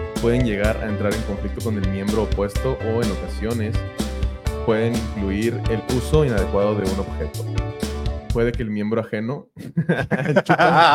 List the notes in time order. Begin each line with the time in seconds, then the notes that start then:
Already playing: A4 C#5 E5
0.03 A3 C#4 A4
0.16 A1 A2 E3 A3 C#4 A4, snare, closed hi-hat
0.39 E3 A3 C#4 A4, kick
0.63 C2 C3 G3 C4 D4 G4 C5 D5, kick, closed hi-hat
0.88 G2 G3 C4 D4 G4 C5 D5
1.01 C4 D4 G4
1.11 C2 C3 G3 C4 D4 G4, snare, closed hi-hat, tambourine
1.36 C2 G3 C4 D4 G4
1.48 C4 D4 G4
1.60 G2, closed hi-hat
1.71 C4 D4 G4
1.82 G4 C5 D5, kick
1.96 C4 D4 G4
2.07 C2 C3 G3 C4 D4 G4, snare, closed hi-hat, tambourine
2.32 G3 C4 D4 G4, kick
2.44 C4 D4 G4
2.55 C2 C3 G3 C4 D4 G4 C5 D5, kick, closed hi-hat
2.78 G2 G3 C4 D4 G4 C5 E5
2.91 C4 D4 G4
3.02 C2 C3 G3 C4 D4 G4, snare, closed hi-hat, tambourine
3.27 C2 G3 C4 D4 G4
3.38 C4 D4 G4
3.51 G2, closed hi-hat
3.62 C4 D4 G4
3.74 G4 C5 D5, kick
3.86 C4 D4 G4
3.97 C2 C3 G3 C4 D4 G4, snare, closed hi-hat, tambourine
4.20 G3 C4 D4 G4, kick
4.45 D2 D3 A3 D4 F#4 A4 D5, kick, closed hi-hat
4.68 A2 D3 A3 D4 F#4 A4 D5
4.79 A3 D4 F#4
4.91 D3 A3 D4 F#4, snare, closed hi-hat, tambourine
4.95 D2
5.16 D2 D3 A3 D4 F#4
5.28 A3 D4 F#4
5.42 A2, closed hi-hat
5.52 A3 D4 F#4
5.64 F#4 A4 D5, kick
5.76 A3 D4 F#4
5.88 D2 D3 A3 D4 F#4, snare, closed hi-hat, tambourine
6.12 D3 A3 D4 F#4, kick
6.27 snare
6.36 D2 D3 A3 D4 F#4 A4 D5, kick, closed hi-hat
6.59 A2 D3 A3 D4 F#4 A4 D5
6.71 A3 D4 F#4
6.84 D2 D3 A3 D4 F#4, snare, closed hi-hat, tambourine
7.09 D2 D3 A3 D4 F#4
7.20 A3 D4 F#4
7.34 A2, closed hi-hat
7.46 A3 D4 F#4
7.55 F#4 A4 D5, kick
7.69 A3 D4 F#4
7.80 D2 D3 A3 D4 F#4, snare, closed hi-hat, tambourine
8.05 D3 A3 D4 F#4, kick
8.16 A3 D4 F#4
8.30 E1, kick, closed hi-hat
8.54 B1, kick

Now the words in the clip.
pueden llegar a entrar en conflicto con el miembro opuesto o en ocasiones pueden incluir el uso inadecuado de un objeto. Puede que el miembro ajeno